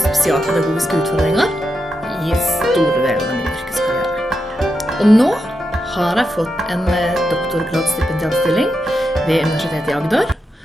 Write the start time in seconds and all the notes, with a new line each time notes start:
Already playing: F3 C4 F4 A4
0.04 D3 F4, calabash thump
0.20 D4
0.25 G4
0.32 A#4, calabash click
0.43 A4
0.48 D4 A4, calabash click
0.62 F4
0.76 F4
0.89 D4 G4, calabash click
1.18 D3 A4, calabash thump, calabash click
1.33 D4
1.39 F5
1.62 D3
1.75 F4
1.92 calabash click
2.03 A3 F4
2.31 F3 A4, calabash thump, calabash click
2.47 D5
2.60 G4 C5, calabash click
2.75 C4
2.88 C5
3.03 C5, calabash click
3.16 C4 D5
3.32 A4, calabash click
3.45 A4, calabash thump, calabash click
3.73 F4 C5
3.89 F4, calabash click
4.18 D5
4.30 C4 A4, calabash click
4.59 D3 G4, calabash thump, calabash click
4.75 A#4
4.87 E5, calabash click
4.92 F4
5.03 A3
5.16 A4
5.31 A4, calabash click
5.44 A3
5.60 F4, calabash click
5.72 F4, calabash thump, calabash click
6.01 D4
6.17 D4, calabash click
6.45 A#4
6.58 A3, calabash click
6.87 F3 A4, calabash thump, calabash click
7.02 D5
7.15 G4 C5, calabash click
7.31 C4
7.44 C5
7.60 C5, calabash click
7.73 C4 D5
7.88 A4
8.01 A4, calabash thump, calabash click
8.30 F4 C5
8.45 F4, calabash click
8.73 D5
8.87 C4 C5, calabash click
9.15 D3 A4, calabash thump
9.31 A#4
9.44 E4 D5, calabash click
9.59 A3
9.72 A4
9.87 A4, calabash click
10.00 A3
10.16 F4
10.29 F4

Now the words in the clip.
spesialpedagogiske utfordringer i store deler av min yrkeskarriere. Og nå har jeg fått en eh, doktorgradsstipendiatstilling ved Universitetet i Agder.